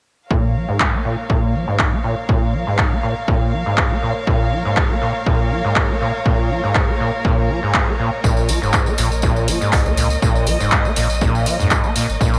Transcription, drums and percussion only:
0.31 kick loud
0.80 kick medium
0.80 clap loud
1.30 kick loud
1.79 kick loud
1.79 clap loud
2.29 kick loud
2.78 kick loud
2.78 clap loud
3.28 kick loud
3.78 kick loud
3.78 clap loud
4.27 kick loud
4.77 kick loud
4.77 clap loud
5.26 kick loud
5.76 kick loud
5.76 clap loud
6.26 kick loud
6.75 kick loud
6.75 clap loud
7.25 kick loud
7.74 kick loud
7.74 clap loud
8.24 kick loud
8.24 tambourine soft
8.37 tambourine soft
8.49 open hi-hat medium
8.49 tambourine medium
8.63 tambourine soft
8.73 kick loud
8.73 clap loud
8.73 tambourine soft
8.86 tambourine soft
8.98 open hi-hat loud
8.98 tambourine medium
9.12 tambourine soft
9.22 kick loud
9.22 tambourine medium
9.36 tambourine soft
9.48 open hi-hat loud
9.48 tambourine medium
9.62 tambourine soft
9.73 kick loud
9.73 clap loud
9.73 open hi-hat medium
9.73 tambourine soft
9.86 tambourine soft
9.97 open hi-hat loud
9.97 tambourine medium
10.10 tambourine soft
10.22 kick loud
10.22 tambourine medium
10.35 tambourine soft
10.47 open hi-hat medium
10.47 tambourine medium
10.60 tambourine soft
10.71 kick loud
10.71 clap loud
10.71 tambourine soft
10.85 tambourine soft
10.96 open hi-hat loud
10.96 tambourine medium
11.10 tambourine soft
11.21 kick loud
11.21 tambourine soft
11.35 tambourine soft
11.46 open hi-hat loud
11.46 tambourine medium
11.60 tambourine soft
11.71 kick medium
11.71 clap loud
11.71 tambourine soft
11.84 tambourine soft
11.96 open hi-hat loud
11.96 tambourine medium
12.10 tambourine soft
12.21 kick loud
12.21 tambourine soft
12.34 tambourine soft

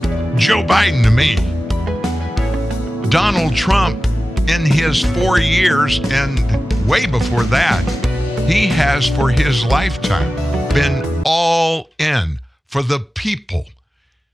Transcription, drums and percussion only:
0.04 kick loud
0.04 closed hi-hat medium
0.04 cowbell medium
0.38 closed hi-hat medium
0.71 snare loud
0.71 closed hi-hat medium
0.71 cowbell medium
1.04 kick medium
1.04 closed hi-hat medium
1.37 kick medium
1.37 closed hi-hat medium
1.37 cowbell medium
1.70 kick medium
1.70 closed hi-hat medium
2.04 snare loud
2.04 closed hi-hat loud
2.04 cowbell medium
2.37 kick loud
2.37 open hi-hat medium
2.71 closed hi-hat medium
2.71 cowbell medium
3.04 closed hi-hat medium
3.37 snare loud
3.37 closed hi-hat medium
3.37 cowbell medium
3.71 kick medium
3.71 closed hi-hat medium
4.04 kick medium
4.04 closed hi-hat medium
4.04 cowbell medium
4.37 kick medium
4.37 closed hi-hat medium
4.71 snare loud
4.71 closed hi-hat loud
4.71 cowbell medium
5.04 kick medium
5.04 open hi-hat medium
5.37 kick loud
5.37 closed hi-hat medium
5.37 cowbell medium
5.71 closed hi-hat medium
6.04 snare loud
6.04 closed hi-hat medium
6.04 cowbell medium
6.37 kick medium
6.37 closed hi-hat medium
6.71 kick medium
6.71 snare medium
6.71 cowbell medium
6.87 snare soft
7.21 snare medium
7.37 snare medium
7.37 cowbell medium
7.54 snare medium
7.71 snare medium
7.87 snare medium
8.04 kick loud
8.04 crash loud
8.04 cowbell medium
8.37 closed hi-hat medium
8.70 snare loud
8.70 closed hi-hat medium
8.70 tambourine medium
8.70 cowbell medium
9.04 closed hi-hat medium
9.37 kick medium
9.37 closed hi-hat medium
9.37 cowbell medium
9.54 closed hi-hat medium
9.70 kick medium
9.70 closed hi-hat medium
10.04 snare loud
10.04 closed hi-hat loud
10.04 tambourine medium
10.04 cowbell medium
10.37 open hi-hat medium
10.71 kick loud
10.71 closed hi-hat medium
10.71 cowbell medium
11.04 closed hi-hat medium

